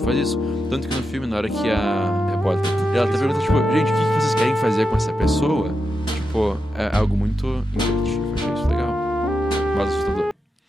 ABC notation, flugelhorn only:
X:1
M:4/4
L:1/8
Q:"Swing" 1/4=70
K:Eb
V:1 name="Flugelhorn"
z3 D F G2 =A- | =A4- A z3 | z3 D F G2 A |]